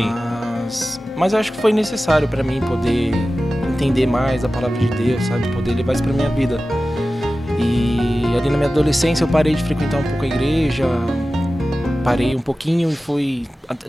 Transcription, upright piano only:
\new Staff \with { instrumentName = "Upright piano" } { \time 4/4 \key bes \minor \tempo 4 = 117 bes'2. r4 | r4 f'8 des'4 bes8 c'8 des'16 ees'16~ | ees'4.~ ees'16 r4. r16 des'8 | ees'4 bes'8 aes'8 aes'8 aes'4 ges'8 |
f'8 f'4~ f'16 c'4.~ c'16 r8 | r4 f'8 des'4 bes8 c'8 des'16 ees'16 | }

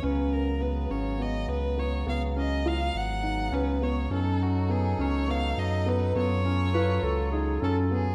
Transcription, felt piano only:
\new Staff \with { instrumentName = "Felt piano" } { \time 7/8 \key des \mixolydian \tempo 4 = 103 des'4 ces'8 des'8 ces'4 ces'8 | ces'8 des'8 f'4 ees'8 des'8 ces'8 | des'4 ces'8 des'8 ces'4 ces'8 | ces'8 des'8 f'4 ees'8 des'8 ces'8 | }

